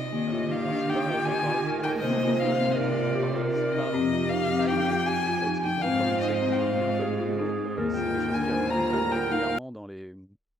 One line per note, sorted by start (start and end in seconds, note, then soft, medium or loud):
0.00 0.53 D#5 medium
0.12 2.05 D#3 medium
0.12 0.27 A#3 medium
0.12 1.62 G4 medium
0.32 0.47 F4 medium
0.51 0.66 D#4 medium
0.51 0.92 F5 medium
0.71 0.85 D4 medium
0.90 1.05 D#4 medium
0.90 1.27 G5 medium
1.08 1.23 F4 medium
1.25 1.42 G4 medium
1.25 1.64 G#5 medium
1.47 1.62 F4 medium
1.66 1.81 D#4 medium
1.66 2.04 A#4 medium
1.84 2.00 D#4 medium
1.84 1.92 G5 medium
2.00 3.96 C3 medium
2.00 2.78 C5 medium
2.00 2.41 D#5 medium
2.04 2.19 A#3 medium
2.23 2.38 F4 medium
2.40 2.57 D#4 medium
2.40 2.73 F5 medium
2.61 2.75 C4 medium
2.72 2.79 D#5 medium
2.76 2.94 D#4 medium
2.76 3.16 A#4 medium
2.76 3.35 D5 medium
2.99 3.13 F4 medium
3.15 3.37 G4 medium
3.15 3.32 G4 medium
3.35 3.51 F4 medium
3.35 3.92 A#4 medium
3.52 3.70 D#4 medium
3.52 3.74 D5 medium
3.73 3.89 D#4 medium
3.73 4.30 D#5 medium
3.93 5.86 F2 medium
3.93 4.08 C4 medium
3.93 5.52 G4 loud
4.13 4.28 F4 medium
4.29 4.68 F5 medium
4.33 4.47 D#4 medium
4.52 4.66 C4 medium
4.69 4.85 D#4 medium
4.69 5.08 G5 medium
4.90 5.04 F4 medium
5.06 5.22 G4 medium
5.06 5.45 G#5 loud
5.28 5.42 F4 medium
5.46 5.60 D#4 medium
5.64 5.80 D#4 medium
5.64 5.83 G5 medium
5.82 7.79 G#2 medium
5.82 5.99 C4 medium
5.82 6.95 C5 loud
5.82 6.20 F5 loud
6.04 6.18 F4 medium
6.20 6.38 D#4 medium
6.20 6.30 D#5 medium
6.28 6.36 F5 medium
6.35 6.54 D#5 medium
6.42 6.56 C4 medium
6.52 6.60 G5 soft
6.59 6.76 D#4 medium
6.59 7.17 F5 medium
6.80 6.95 F4 medium
6.99 7.14 G4 medium
6.99 7.35 G#4 medium
7.19 7.34 F4 medium
7.39 7.54 D#4 medium
7.39 7.74 G#4 medium
7.58 7.72 D#4 medium
7.77 9.59 D#2 medium
7.77 9.59 D3 medium
7.77 9.59 G3 medium
7.77 7.92 A#3 medium
7.77 9.59 F4 medium
7.77 8.55 A#4 medium
7.96 8.11 F4 medium
7.96 8.35 G5 medium
8.16 8.31 D#4 medium
8.34 8.50 D4 medium
8.34 8.72 G#5 medium
8.54 8.69 D#4 medium
8.54 8.94 C5 medium
8.71 8.88 F4 medium
8.71 9.13 A#5 medium
8.92 9.08 G4 medium
8.92 9.59 A#4 medium
9.12 9.27 F4 medium
9.12 9.33 G5 medium
9.31 9.46 D#4 medium
9.31 9.59 F5 medium
9.51 9.59 D#4 medium